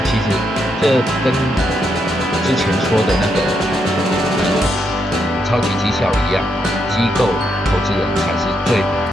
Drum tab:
CC |------------------------|------------------------|------------------------|x-----------------------|
RD |x---x---x-------x-------|------------------------|------------------------|--------x-------x-------|
SD |o---o---o---o---o---o---|o-o-o-o-o-o-o-o-o-o-o-o-|o-o-o-o-o-o-o-oooooooooo|--------o-------o-------|
BD |o-----------------------|o-----------------------|o-----------------------|o-----------------------|

CC |------------------------|------------------------|
RD |x-------x-------x-------|x-------x-------x-------|
SD |--------o-------o-------|--------o-------o-------|
BD |o-----------------------|o-----------------------|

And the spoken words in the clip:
其实这跟之前说的那个呃超级绩效一样哈，机构投资人才是最